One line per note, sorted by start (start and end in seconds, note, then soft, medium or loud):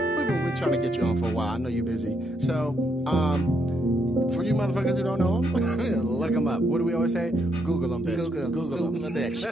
0.00 0.97 F2 soft
0.00 1.04 C4 soft
0.00 0.66 F4 soft
0.00 0.30 A4 soft
0.00 0.66 D5 soft
0.29 0.87 C3 soft
0.29 0.67 G4 soft
0.66 0.98 F4 soft
0.66 1.01 F4 soft
0.66 0.98 D5 soft
1.01 3.08 F2 soft
1.37 1.93 C4 soft
1.72 2.07 A#3 soft
2.06 2.63 C4 soft
2.42 2.98 C3 soft
2.78 3.33 C4 soft
3.12 5.16 F2 soft
3.47 4.03 C3 soft
3.82 4.16 A#2 soft
4.16 4.71 C4 soft
4.50 5.06 C3 soft
4.85 5.19 C4 soft
5.19 7.28 F2 soft
5.54 6.11 A#3 soft
5.89 6.25 A3 soft
6.25 6.82 A#3 soft
6.61 7.18 F3 soft
6.97 7.55 A#3 soft
7.33 9.46 F2 soft
7.69 8.27 F3 soft
8.05 8.42 E3 soft
8.42 9.01 A#3 soft
8.78 9.37 F3 soft
9.15 9.46 A#3 soft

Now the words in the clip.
We've been we trying to get you on for a while. I know you're busy. So um, for you motherfuckers who don't know him, look him up. What do we always say? Google him, bitch. Google, Google, Google him. bitch.